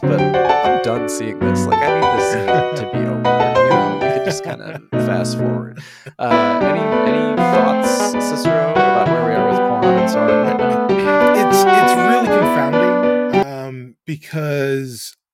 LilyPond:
<<
  \new Staff \with { instrumentName = "Grand piano" } { \time 4/4 \key e \minor \tempo 4 = 196 r8 <g' g''>8 <fis' c'' d'' fis''>8 <a' d'' fis'' gis'' a''>8 <fis' c'' d'' fis''>4 <d' fis' a' d''>4~ | <d' fis' a' d''>8 r4 <a' a''>8 <g' b' d'' g''>8 <b' fis'' g'' b''>8 <g' b' d'' g''>4 | <fis' b' dis'' fis''>4. r4 <b' dis'' fis'' b''>8 <a' dis'' fis'' a''>8 <c'' c'''>8 | <b' fis'' g'' b''>4 <g' d'' e'' g''>4. r4. |
r1 | r8 <b b' d''>4 <g g' g''>4 <b b' d''>8 <b b' d''>4 | <f f' f''>8 <a a' c''>4 <b b' d''>4 <b b' d''>4 <e e' e''>8~ | <e e' e''>8 <g e' b'>4 <e e' e''>4 <g g' b'>8 <g g' b'>4 |
<fis fis' fis''>8 <a a' c''>4 <a a' c''>4 <a a' b'>4 <g g' g''>8~ | <g g' g''>8 <b b' d''>4 <g g' g''>4 <b b' d''>8 <b b' d''>4 | <gis gis' gis''>8 <b b' d''>4 <b b' d''>4 <b b' d''>4 <g g' g''>8 | }
  \new Staff \with { instrumentName = "Grand piano" } { \clef bass \time 4/4 \key e \minor <d fis c'>8 r2. r8 | r8 <g, fis b>8 r2. | r4. <b, a dis'>2~ <b, a dis'>8 | <e g d'>8 r2. r8 |
<b, a dis'>4. <b, a dis'>8 r2 | r1 | r1 | r1 |
r1 | r1 | r1 | }
  \new Staff \with { instrumentName = "Trombone" } { \time 4/4 \key e \minor r1 | r1 | r1 | r1 |
r1 | r8 e'4 d'8 a2 | b4 c'4 gis8 gis4 r8 | r8 fis'4 e'8 b2 |
c'4 d'4 b8 b4 r8 | d'4 g'4 fis'4 fis'4 | d'8 e'4 d'2 r8 | }
>>